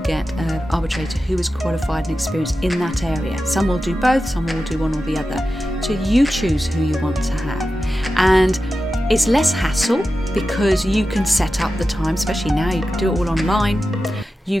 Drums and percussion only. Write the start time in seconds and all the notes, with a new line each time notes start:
0.05 kick, closed hi-hat
0.27 closed hi-hat
0.49 closed hi-hat
0.71 kick, closed hi-hat
0.93 clap, closed hi-hat
1.16 kick, closed hi-hat
1.38 closed hi-hat
1.60 closed hi-hat
1.82 kick, closed hi-hat
2.05 closed hi-hat
2.27 closed hi-hat
2.49 kick, open hi-hat
2.71 clap, closed hi-hat
2.93 kick, closed hi-hat
3.16 closed hi-hat
3.38 closed hi-hat
3.60 kick, closed hi-hat
3.82 closed hi-hat
4.05 closed hi-hat
4.27 kick, closed hi-hat
4.49 clap, closed hi-hat
4.71 kick, closed hi-hat
4.94 closed hi-hat
5.16 closed hi-hat
5.38 kick, closed hi-hat
5.60 closed hi-hat
5.83 closed hi-hat
6.05 kick, closed hi-hat, open hi-hat
6.16 closed hi-hat
6.27 clap, closed hi-hat
6.49 kick, closed hi-hat
6.71 closed hi-hat
6.94 closed hi-hat
7.16 kick, closed hi-hat
7.38 closed hi-hat
7.60 closed hi-hat
7.83 kick, closed hi-hat
8.05 clap, closed hi-hat
8.27 kick, closed hi-hat
8.49 closed hi-hat
8.71 closed hi-hat
8.94 kick, closed hi-hat
9.16 closed hi-hat
9.38 closed hi-hat
9.60 kick, open hi-hat
9.82 clap, closed hi-hat
10.05 kick, closed hi-hat
10.27 closed hi-hat
10.38 cross-stick
10.49 cross-stick, closed hi-hat
10.71 kick, closed hi-hat
10.94 closed hi-hat
11.16 closed hi-hat
11.38 kick, closed hi-hat
11.60 clap, closed hi-hat
11.82 kick, closed hi-hat
12.05 closed hi-hat
12.27 closed hi-hat
12.49 kick, closed hi-hat
12.71 closed hi-hat
12.82 cross-stick
12.94 closed hi-hat
13.16 kick, closed hi-hat, open hi-hat
13.27 closed hi-hat
13.38 clap, closed hi-hat
13.60 kick, closed hi-hat
13.82 closed hi-hat
13.93 cross-stick
14.05 cross-stick, closed hi-hat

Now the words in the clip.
get an arbitrator who is qualified and experienced in that area. Some will do both, some will do one or the other. So you choose who you want to have. And it's less hassle because you can set up the time, especially now, you can do it all online. You